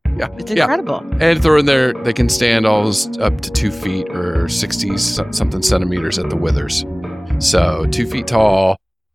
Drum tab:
HH |xxxxxxxx|xxxxxxxx|xxxxxxxx|xxxxxxxx|
SD |--rr--rr|--r---rr|--rr--rr|--r---rr|
BD |o---oo--|o---oo--|o---oo--|o--ooo--|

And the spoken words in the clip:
Yeah, It's yeah. incredible. And throw in there, they can stand almost up to two feet or 60 something centimeters at the withers. So two feet tall,